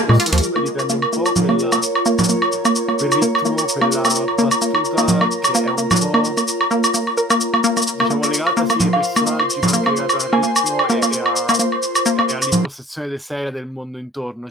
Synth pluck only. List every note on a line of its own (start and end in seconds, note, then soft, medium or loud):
0.09 0.14 G#3 medium
0.20 0.26 F4 medium
0.33 0.38 F3 loud
0.56 0.61 A#3 medium
0.90 0.99 A#3 medium
1.13 1.19 A#3 medium
1.49 1.56 A#3 medium
1.72 1.77 A#3 medium
2.06 2.15 A#3 loud
2.29 2.35 A#3 medium
2.65 2.73 A#3 loud
2.88 2.93 A#3 medium
3.22 3.31 A#3 loud
3.45 3.52 A#3 medium
3.81 3.89 A#3 medium
4.05 4.10 A#3 medium
4.38 4.48 A#3 loud
4.62 4.68 A#3 medium
4.98 5.05 A#3 loud
5.21 5.26 A#3 medium
5.55 5.64 A#3 medium
5.78 5.84 A#3 medium
6.14 6.21 A#3 loud
6.37 6.42 A#3 medium
6.71 6.80 A#3 loud
6.94 7.00 A#3 medium
7.17 7.27 A#4 medium
7.30 7.35 A#3 loud
7.54 7.57 A#3 medium
7.64 7.70 A#3 loud
7.77 7.84 A#3 medium
8.00 8.08 A#3 loud
8.10 8.17 A#3 medium
8.57 8.66 A#3 loud
8.70 8.75 A#3 medium
9.16 9.24 A#3 loud
9.27 9.33 A#3 medium
9.73 9.83 A#3 medium
9.86 9.91 A#3 medium
10.33 10.40 A#3 loud
10.43 10.49 A#3 medium
10.90 10.99 A#3 medium
11.02 11.07 A#3 medium
11.49 11.56 A#3 loud
11.59 11.65 A#3 medium
12.06 12.15 A#3 medium
12.19 12.24 A#3 medium